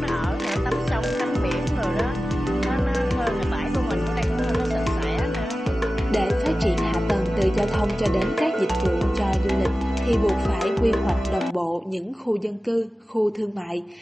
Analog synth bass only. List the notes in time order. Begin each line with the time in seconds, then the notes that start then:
Already playing: E1
0.56 E1
1.35 E1
2.47 B1
3.27 E1
3.91 A1
5.66 A1
6.46 A1
7.58 E1
8.69 B1
9.01 C2
10.77 C2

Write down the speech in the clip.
nó ở nữa tắm sông tắm biển rồi đó nó, nó hơn là bãi của mình cũng đây cũng hơn nó sạch sẽ nữa để phát triển hạ tầng từ giao thông cho đến các dịch vụ cho du lịch thì buộc phải quy hoạch đồng bộ những khu dân cư, khu thương mại